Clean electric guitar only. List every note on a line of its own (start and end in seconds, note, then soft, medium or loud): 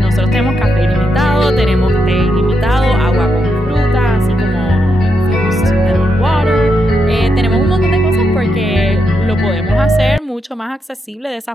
0.00 2.18 G#2 medium
0.00 0.94 F#3 medium
0.00 0.62 B3 soft
0.00 0.31 D#4 medium
0.32 2.81 D#4 medium
0.63 1.25 B3 soft
0.94 1.56 F#3 medium
1.25 1.41 A3 medium
1.41 1.87 B3 soft
1.57 3.44 F#3 medium
1.88 2.49 B3 soft
2.19 4.69 G#2 medium
2.51 3.12 B3 soft
2.82 4.76 D#4 medium
3.13 3.75 B3 soft
3.44 4.07 F#3 medium
3.76 4.37 B3 medium
4.07 5.35 F#3 medium
4.38 4.76 B3 medium
4.70 7.18 F#2 medium
5.01 5.62 A3 medium
5.32 7.81 E4 medium
5.63 6.24 A3 medium
5.94 6.55 E3 medium
6.26 6.87 A3 soft
6.57 8.43 E3 medium
6.88 7.50 A3 medium
7.19 9.69 F#2 medium
7.51 8.12 A3 medium
7.82 9.76 E4 medium
8.13 8.74 A3 soft
8.44 9.06 E3 medium
8.76 9.37 A3 medium
9.07 9.76 E3 medium
9.38 9.76 A3 medium
9.69 10.18 G#2 medium
10.00 10.18 B3 medium